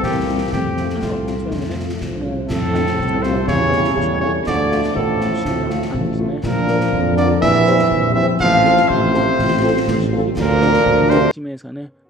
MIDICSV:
0, 0, Header, 1, 7, 480
1, 0, Start_track
1, 0, Key_signature, -1, "major"
1, 0, Tempo, 491803
1, 523, Time_signature, 2, 2, 24, 8
1, 11041, End_track
2, 0, Start_track
2, 0, Title_t, "Cornet"
2, 0, Program_c, 0, 56
2, 34, Note_on_c, 0, 67, 79
2, 485, Note_off_c, 0, 67, 0
2, 514, Note_on_c, 0, 67, 76
2, 991, Note_on_c, 0, 65, 54
2, 1006, Note_off_c, 0, 67, 0
2, 1958, Note_off_c, 0, 65, 0
2, 2432, Note_on_c, 0, 69, 97
2, 3148, Note_on_c, 0, 72, 97
2, 3163, Note_off_c, 0, 69, 0
2, 3387, Note_off_c, 0, 72, 0
2, 3393, Note_on_c, 0, 73, 104
2, 4079, Note_off_c, 0, 73, 0
2, 4107, Note_on_c, 0, 73, 91
2, 4219, Note_off_c, 0, 73, 0
2, 4362, Note_on_c, 0, 74, 98
2, 4809, Note_off_c, 0, 74, 0
2, 4838, Note_on_c, 0, 69, 86
2, 6001, Note_off_c, 0, 69, 0
2, 6281, Note_on_c, 0, 70, 103
2, 6963, Note_off_c, 0, 70, 0
2, 6999, Note_on_c, 0, 74, 101
2, 7108, Note_off_c, 0, 74, 0
2, 7237, Note_on_c, 0, 76, 117
2, 7921, Note_off_c, 0, 76, 0
2, 7954, Note_on_c, 0, 76, 111
2, 8064, Note_off_c, 0, 76, 0
2, 8201, Note_on_c, 0, 77, 124
2, 8672, Note_on_c, 0, 72, 107
2, 8687, Note_off_c, 0, 77, 0
2, 9877, Note_off_c, 0, 72, 0
2, 10113, Note_on_c, 0, 70, 120
2, 10829, Note_on_c, 0, 72, 117
2, 10844, Note_off_c, 0, 70, 0
2, 11041, Note_off_c, 0, 72, 0
2, 11041, End_track
3, 0, Start_track
3, 0, Title_t, "French horn section"
3, 0, Program_c, 1, 60
3, 282, Note_on_c, 1, 60, 50
3, 283, Note_on_c, 1, 64, 56
3, 284, Note_on_c, 1, 55, 53
3, 368, Note_off_c, 1, 60, 0
3, 370, Note_off_c, 1, 55, 0
3, 370, Note_off_c, 1, 64, 0
3, 762, Note_on_c, 1, 57, 47
3, 765, Note_on_c, 1, 65, 46
3, 766, Note_on_c, 1, 60, 49
3, 849, Note_off_c, 1, 57, 0
3, 851, Note_off_c, 1, 65, 0
3, 852, Note_off_c, 1, 60, 0
3, 1233, Note_on_c, 1, 60, 47
3, 1233, Note_on_c, 1, 65, 45
3, 1236, Note_on_c, 1, 57, 47
3, 1322, Note_off_c, 1, 60, 0
3, 1322, Note_off_c, 1, 65, 0
3, 1324, Note_off_c, 1, 57, 0
3, 1718, Note_on_c, 1, 57, 42
3, 1718, Note_on_c, 1, 60, 42
3, 1720, Note_on_c, 1, 65, 43
3, 1805, Note_off_c, 1, 60, 0
3, 1806, Note_off_c, 1, 57, 0
3, 1807, Note_off_c, 1, 65, 0
3, 2196, Note_on_c, 1, 57, 44
3, 2197, Note_on_c, 1, 60, 42
3, 2197, Note_on_c, 1, 65, 42
3, 2284, Note_off_c, 1, 57, 0
3, 2285, Note_off_c, 1, 60, 0
3, 2285, Note_off_c, 1, 65, 0
3, 2669, Note_on_c, 1, 57, 59
3, 2669, Note_on_c, 1, 60, 65
3, 2670, Note_on_c, 1, 65, 60
3, 2759, Note_off_c, 1, 57, 0
3, 2759, Note_off_c, 1, 60, 0
3, 2760, Note_off_c, 1, 65, 0
3, 3161, Note_on_c, 1, 65, 64
3, 3164, Note_on_c, 1, 57, 66
3, 3165, Note_on_c, 1, 60, 66
3, 3248, Note_off_c, 1, 65, 0
3, 3250, Note_off_c, 1, 57, 0
3, 3251, Note_off_c, 1, 60, 0
3, 3635, Note_on_c, 1, 64, 66
3, 3636, Note_on_c, 1, 57, 65
3, 3637, Note_on_c, 1, 67, 64
3, 3724, Note_off_c, 1, 57, 0
3, 3724, Note_off_c, 1, 64, 0
3, 3725, Note_off_c, 1, 67, 0
3, 4119, Note_on_c, 1, 64, 68
3, 4125, Note_on_c, 1, 57, 67
3, 4125, Note_on_c, 1, 67, 66
3, 4207, Note_off_c, 1, 64, 0
3, 4211, Note_off_c, 1, 57, 0
3, 4211, Note_off_c, 1, 67, 0
3, 4596, Note_on_c, 1, 57, 61
3, 4597, Note_on_c, 1, 65, 63
3, 4599, Note_off_c, 1, 65, 0
3, 4599, Note_on_c, 1, 65, 66
3, 4684, Note_off_c, 1, 57, 0
3, 4686, Note_off_c, 1, 65, 0
3, 5074, Note_on_c, 1, 57, 66
3, 5075, Note_on_c, 1, 65, 63
3, 5076, Note_off_c, 1, 65, 0
3, 5076, Note_on_c, 1, 65, 68
3, 5163, Note_off_c, 1, 57, 0
3, 5164, Note_off_c, 1, 65, 0
3, 5557, Note_on_c, 1, 65, 68
3, 5562, Note_off_c, 1, 65, 0
3, 5562, Note_on_c, 1, 57, 66
3, 5562, Note_on_c, 1, 65, 68
3, 5648, Note_off_c, 1, 57, 0
3, 5649, Note_off_c, 1, 65, 0
3, 6041, Note_on_c, 1, 65, 67
3, 6042, Note_on_c, 1, 57, 67
3, 6046, Note_off_c, 1, 65, 0
3, 6046, Note_on_c, 1, 65, 67
3, 6129, Note_off_c, 1, 57, 0
3, 6132, Note_off_c, 1, 65, 0
3, 6510, Note_on_c, 1, 65, 70
3, 6514, Note_on_c, 1, 62, 69
3, 6516, Note_on_c, 1, 70, 68
3, 6599, Note_off_c, 1, 65, 0
3, 6603, Note_off_c, 1, 62, 0
3, 6604, Note_off_c, 1, 70, 0
3, 6994, Note_on_c, 1, 65, 67
3, 6998, Note_on_c, 1, 62, 68
3, 7001, Note_on_c, 1, 70, 70
3, 7082, Note_off_c, 1, 65, 0
3, 7086, Note_off_c, 1, 62, 0
3, 7088, Note_off_c, 1, 70, 0
3, 7471, Note_on_c, 1, 60, 70
3, 7474, Note_on_c, 1, 67, 74
3, 7476, Note_on_c, 1, 72, 70
3, 7560, Note_off_c, 1, 60, 0
3, 7562, Note_off_c, 1, 67, 0
3, 7564, Note_off_c, 1, 72, 0
3, 7966, Note_on_c, 1, 60, 75
3, 7970, Note_on_c, 1, 72, 77
3, 7971, Note_on_c, 1, 67, 77
3, 8051, Note_off_c, 1, 60, 0
3, 8055, Note_off_c, 1, 72, 0
3, 8056, Note_off_c, 1, 67, 0
3, 8440, Note_on_c, 1, 69, 76
3, 8441, Note_on_c, 1, 65, 74
3, 8444, Note_on_c, 1, 60, 76
3, 8527, Note_off_c, 1, 69, 0
3, 8528, Note_off_c, 1, 65, 0
3, 8530, Note_off_c, 1, 60, 0
3, 8923, Note_on_c, 1, 60, 77
3, 8923, Note_on_c, 1, 65, 75
3, 8927, Note_on_c, 1, 69, 81
3, 9009, Note_off_c, 1, 60, 0
3, 9010, Note_off_c, 1, 65, 0
3, 9012, Note_off_c, 1, 69, 0
3, 9391, Note_on_c, 1, 60, 75
3, 9394, Note_on_c, 1, 69, 84
3, 9398, Note_on_c, 1, 65, 85
3, 9480, Note_off_c, 1, 60, 0
3, 9482, Note_off_c, 1, 69, 0
3, 9485, Note_off_c, 1, 65, 0
3, 9880, Note_on_c, 1, 60, 81
3, 9880, Note_on_c, 1, 65, 83
3, 9881, Note_on_c, 1, 69, 82
3, 9967, Note_off_c, 1, 60, 0
3, 9967, Note_off_c, 1, 65, 0
3, 9968, Note_off_c, 1, 69, 0
3, 10364, Note_on_c, 1, 70, 82
3, 10365, Note_on_c, 1, 62, 78
3, 10368, Note_on_c, 1, 65, 78
3, 10450, Note_off_c, 1, 70, 0
3, 10451, Note_off_c, 1, 62, 0
3, 10453, Note_off_c, 1, 65, 0
3, 10841, Note_on_c, 1, 62, 90
3, 10842, Note_on_c, 1, 65, 85
3, 10844, Note_on_c, 1, 70, 84
3, 10927, Note_off_c, 1, 62, 0
3, 10928, Note_off_c, 1, 65, 0
3, 10930, Note_off_c, 1, 70, 0
3, 11041, End_track
4, 0, Start_track
4, 0, Title_t, "Trombone section"
4, 0, Program_c, 2, 61
4, 0, Note_on_c, 2, 60, 71
4, 39, Note_on_c, 2, 52, 62
4, 509, Note_off_c, 2, 60, 0
4, 520, Note_on_c, 2, 57, 49
4, 521, Note_off_c, 2, 52, 0
4, 521, Note_on_c, 2, 60, 49
4, 923, Note_off_c, 2, 57, 0
4, 924, Note_off_c, 2, 60, 0
4, 979, Note_on_c, 2, 57, 59
4, 1437, Note_off_c, 2, 57, 0
4, 1467, Note_on_c, 2, 57, 59
4, 1921, Note_off_c, 2, 57, 0
4, 1975, Note_on_c, 2, 53, 45
4, 2321, Note_off_c, 2, 53, 0
4, 2453, Note_on_c, 2, 57, 64
4, 2459, Note_on_c, 2, 60, 66
4, 3369, Note_off_c, 2, 57, 0
4, 3373, Note_off_c, 2, 60, 0
4, 3391, Note_on_c, 2, 57, 71
4, 3396, Note_on_c, 2, 55, 71
4, 4341, Note_off_c, 2, 57, 0
4, 4353, Note_on_c, 2, 57, 68
4, 4360, Note_off_c, 2, 55, 0
4, 4362, Note_on_c, 2, 53, 76
4, 6238, Note_off_c, 2, 57, 0
4, 6243, Note_off_c, 2, 53, 0
4, 6310, Note_on_c, 2, 53, 70
4, 6311, Note_on_c, 2, 62, 68
4, 7217, Note_off_c, 2, 53, 0
4, 7217, Note_off_c, 2, 62, 0
4, 7252, Note_on_c, 2, 55, 70
4, 7253, Note_on_c, 2, 60, 74
4, 8192, Note_off_c, 2, 60, 0
4, 8194, Note_on_c, 2, 53, 86
4, 8204, Note_on_c, 2, 60, 82
4, 8207, Note_off_c, 2, 55, 0
4, 9962, Note_off_c, 2, 53, 0
4, 9962, Note_off_c, 2, 60, 0
4, 10128, Note_on_c, 2, 53, 92
4, 10132, Note_on_c, 2, 62, 91
4, 11041, Note_off_c, 2, 53, 0
4, 11041, Note_off_c, 2, 62, 0
4, 11041, End_track
5, 0, Start_track
5, 0, Title_t, "Euphonium"
5, 0, Program_c, 3, 58
5, 35, Note_on_c, 3, 58, 68
5, 498, Note_off_c, 3, 58, 0
5, 504, Note_on_c, 3, 57, 57
5, 2155, Note_off_c, 3, 57, 0
5, 2439, Note_on_c, 3, 45, 81
5, 3160, Note_on_c, 3, 48, 78
5, 3175, Note_off_c, 3, 45, 0
5, 3385, Note_off_c, 3, 48, 0
5, 3391, Note_on_c, 3, 49, 99
5, 4078, Note_off_c, 3, 49, 0
5, 4114, Note_on_c, 3, 49, 77
5, 4224, Note_off_c, 3, 49, 0
5, 4357, Note_on_c, 3, 50, 93
5, 4806, Note_off_c, 3, 50, 0
5, 4843, Note_on_c, 3, 45, 85
5, 6003, Note_off_c, 3, 45, 0
5, 6274, Note_on_c, 3, 46, 89
5, 6959, Note_off_c, 3, 46, 0
5, 6991, Note_on_c, 3, 50, 87
5, 7220, Note_off_c, 3, 50, 0
5, 7228, Note_on_c, 3, 52, 110
5, 7916, Note_off_c, 3, 52, 0
5, 7942, Note_on_c, 3, 52, 94
5, 8055, Note_off_c, 3, 52, 0
5, 8211, Note_on_c, 3, 53, 112
5, 8653, Note_off_c, 3, 53, 0
5, 8679, Note_on_c, 3, 48, 100
5, 9842, Note_off_c, 3, 48, 0
5, 10120, Note_on_c, 3, 46, 110
5, 10802, Note_off_c, 3, 46, 0
5, 10843, Note_on_c, 3, 48, 97
5, 11041, Note_off_c, 3, 48, 0
5, 11041, End_track
6, 0, Start_track
6, 0, Title_t, "Tuba"
6, 0, Program_c, 4, 58
6, 45, Note_on_c, 4, 36, 63
6, 397, Note_off_c, 4, 36, 0
6, 517, Note_on_c, 4, 41, 57
6, 920, Note_off_c, 4, 41, 0
6, 996, Note_on_c, 4, 36, 53
6, 1399, Note_off_c, 4, 36, 0
6, 1476, Note_on_c, 4, 41, 51
6, 1880, Note_off_c, 4, 41, 0
6, 1956, Note_on_c, 4, 36, 52
6, 2360, Note_off_c, 4, 36, 0
6, 2437, Note_on_c, 4, 41, 75
6, 2840, Note_off_c, 4, 41, 0
6, 2923, Note_on_c, 4, 36, 71
6, 3323, Note_off_c, 4, 36, 0
6, 3400, Note_on_c, 4, 40, 77
6, 3801, Note_off_c, 4, 40, 0
6, 3877, Note_on_c, 4, 40, 78
6, 4280, Note_off_c, 4, 40, 0
6, 4359, Note_on_c, 4, 38, 80
6, 4761, Note_off_c, 4, 38, 0
6, 4839, Note_on_c, 4, 33, 73
6, 5241, Note_off_c, 4, 33, 0
6, 5317, Note_on_c, 4, 38, 80
6, 5720, Note_off_c, 4, 38, 0
6, 5798, Note_on_c, 4, 33, 83
6, 6164, Note_off_c, 4, 33, 0
6, 6285, Note_on_c, 4, 34, 82
6, 6684, Note_off_c, 4, 34, 0
6, 6758, Note_on_c, 4, 41, 87
6, 7160, Note_off_c, 4, 41, 0
6, 7237, Note_on_c, 4, 34, 90
6, 7639, Note_off_c, 4, 34, 0
6, 7721, Note_on_c, 4, 34, 86
6, 8121, Note_off_c, 4, 34, 0
6, 8199, Note_on_c, 4, 33, 91
6, 8600, Note_off_c, 4, 33, 0
6, 8676, Note_on_c, 4, 33, 90
6, 9079, Note_off_c, 4, 33, 0
6, 9158, Note_on_c, 4, 33, 87
6, 9560, Note_off_c, 4, 33, 0
6, 9635, Note_on_c, 4, 33, 95
6, 10038, Note_off_c, 4, 33, 0
6, 10118, Note_on_c, 4, 38, 106
6, 10520, Note_off_c, 4, 38, 0
6, 10598, Note_on_c, 4, 38, 96
6, 11000, Note_off_c, 4, 38, 0
6, 11041, End_track
7, 0, Start_track
7, 0, Title_t, "Drums"
7, 31, Note_on_c, 9, 35, 74
7, 31, Note_on_c, 9, 38, 60
7, 129, Note_off_c, 9, 35, 0
7, 129, Note_off_c, 9, 38, 0
7, 515, Note_on_c, 9, 35, 75
7, 515, Note_on_c, 9, 38, 63
7, 613, Note_off_c, 9, 35, 0
7, 613, Note_off_c, 9, 38, 0
7, 752, Note_on_c, 9, 38, 47
7, 850, Note_off_c, 9, 38, 0
7, 877, Note_on_c, 9, 38, 51
7, 975, Note_off_c, 9, 38, 0
7, 995, Note_on_c, 9, 35, 70
7, 995, Note_on_c, 9, 38, 66
7, 1093, Note_off_c, 9, 35, 0
7, 1093, Note_off_c, 9, 38, 0
7, 1240, Note_on_c, 9, 38, 48
7, 1338, Note_off_c, 9, 38, 0
7, 1474, Note_on_c, 9, 35, 65
7, 1474, Note_on_c, 9, 38, 56
7, 1572, Note_off_c, 9, 35, 0
7, 1572, Note_off_c, 9, 38, 0
7, 1963, Note_on_c, 9, 35, 62
7, 1963, Note_on_c, 9, 38, 66
7, 2060, Note_off_c, 9, 35, 0
7, 2060, Note_off_c, 9, 38, 0
7, 2440, Note_on_c, 9, 35, 83
7, 2440, Note_on_c, 9, 38, 79
7, 2440, Note_on_c, 9, 49, 52
7, 2538, Note_off_c, 9, 35, 0
7, 2538, Note_off_c, 9, 38, 0
7, 2538, Note_off_c, 9, 49, 0
7, 2681, Note_on_c, 9, 38, 57
7, 2778, Note_off_c, 9, 38, 0
7, 2798, Note_on_c, 9, 38, 57
7, 2896, Note_off_c, 9, 38, 0
7, 2919, Note_on_c, 9, 35, 76
7, 3017, Note_off_c, 9, 35, 0
7, 3157, Note_on_c, 9, 38, 55
7, 3255, Note_off_c, 9, 38, 0
7, 3394, Note_on_c, 9, 35, 82
7, 3394, Note_on_c, 9, 38, 68
7, 3492, Note_off_c, 9, 35, 0
7, 3492, Note_off_c, 9, 38, 0
7, 3634, Note_on_c, 9, 38, 53
7, 3732, Note_off_c, 9, 38, 0
7, 3753, Note_on_c, 9, 38, 56
7, 3851, Note_off_c, 9, 38, 0
7, 3871, Note_on_c, 9, 35, 75
7, 3969, Note_off_c, 9, 35, 0
7, 4359, Note_on_c, 9, 35, 85
7, 4359, Note_on_c, 9, 38, 74
7, 4456, Note_off_c, 9, 35, 0
7, 4456, Note_off_c, 9, 38, 0
7, 4603, Note_on_c, 9, 38, 56
7, 4700, Note_off_c, 9, 38, 0
7, 4722, Note_on_c, 9, 38, 57
7, 4820, Note_off_c, 9, 38, 0
7, 4845, Note_on_c, 9, 35, 81
7, 4942, Note_off_c, 9, 35, 0
7, 5084, Note_on_c, 9, 38, 57
7, 5182, Note_off_c, 9, 38, 0
7, 5322, Note_on_c, 9, 35, 81
7, 5322, Note_on_c, 9, 38, 71
7, 5419, Note_off_c, 9, 35, 0
7, 5419, Note_off_c, 9, 38, 0
7, 5567, Note_on_c, 9, 38, 56
7, 5664, Note_off_c, 9, 38, 0
7, 5683, Note_on_c, 9, 38, 59
7, 5780, Note_off_c, 9, 38, 0
7, 5800, Note_on_c, 9, 35, 81
7, 5897, Note_off_c, 9, 35, 0
7, 6281, Note_on_c, 9, 35, 88
7, 6281, Note_on_c, 9, 38, 73
7, 6281, Note_on_c, 9, 49, 31
7, 6379, Note_off_c, 9, 35, 0
7, 6379, Note_off_c, 9, 38, 0
7, 6379, Note_off_c, 9, 49, 0
7, 6518, Note_on_c, 9, 38, 56
7, 6616, Note_off_c, 9, 38, 0
7, 6645, Note_on_c, 9, 38, 62
7, 6742, Note_off_c, 9, 38, 0
7, 6760, Note_on_c, 9, 35, 79
7, 6858, Note_off_c, 9, 35, 0
7, 6998, Note_on_c, 9, 38, 58
7, 7096, Note_off_c, 9, 38, 0
7, 7242, Note_on_c, 9, 35, 84
7, 7242, Note_on_c, 9, 38, 78
7, 7340, Note_off_c, 9, 35, 0
7, 7340, Note_off_c, 9, 38, 0
7, 7484, Note_on_c, 9, 38, 54
7, 7582, Note_off_c, 9, 38, 0
7, 7604, Note_on_c, 9, 38, 59
7, 7702, Note_off_c, 9, 38, 0
7, 7723, Note_on_c, 9, 35, 77
7, 7821, Note_off_c, 9, 35, 0
7, 8198, Note_on_c, 9, 35, 89
7, 8198, Note_on_c, 9, 38, 71
7, 8296, Note_off_c, 9, 35, 0
7, 8296, Note_off_c, 9, 38, 0
7, 8444, Note_on_c, 9, 38, 52
7, 8541, Note_off_c, 9, 38, 0
7, 8562, Note_on_c, 9, 38, 64
7, 8659, Note_off_c, 9, 38, 0
7, 8685, Note_on_c, 9, 35, 78
7, 8783, Note_off_c, 9, 35, 0
7, 8924, Note_on_c, 9, 38, 55
7, 9022, Note_off_c, 9, 38, 0
7, 9164, Note_on_c, 9, 35, 79
7, 9164, Note_on_c, 9, 38, 67
7, 9262, Note_off_c, 9, 35, 0
7, 9262, Note_off_c, 9, 38, 0
7, 9639, Note_on_c, 9, 35, 80
7, 9639, Note_on_c, 9, 38, 78
7, 9737, Note_off_c, 9, 35, 0
7, 9737, Note_off_c, 9, 38, 0
7, 10120, Note_on_c, 9, 35, 91
7, 10120, Note_on_c, 9, 38, 73
7, 10120, Note_on_c, 9, 49, 57
7, 10218, Note_off_c, 9, 35, 0
7, 10218, Note_off_c, 9, 38, 0
7, 10218, Note_off_c, 9, 49, 0
7, 10360, Note_on_c, 9, 38, 57
7, 10458, Note_off_c, 9, 38, 0
7, 10481, Note_on_c, 9, 38, 65
7, 10578, Note_off_c, 9, 38, 0
7, 10598, Note_on_c, 9, 35, 85
7, 10696, Note_off_c, 9, 35, 0
7, 10838, Note_on_c, 9, 38, 61
7, 10935, Note_off_c, 9, 38, 0
7, 11041, End_track
0, 0, End_of_file